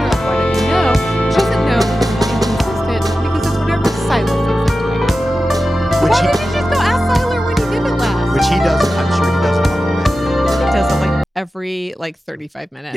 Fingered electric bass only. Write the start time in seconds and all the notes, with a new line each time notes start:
0.13 F1
0.95 A1
1.36 A1
2.19 G1
2.60 F1
3.42 G1
3.84 A1
5.09 F1
5.90 G1
6.32 F1
7.57 A#1
8.40 C2
8.81 F2
10.06 C2
10.89 D2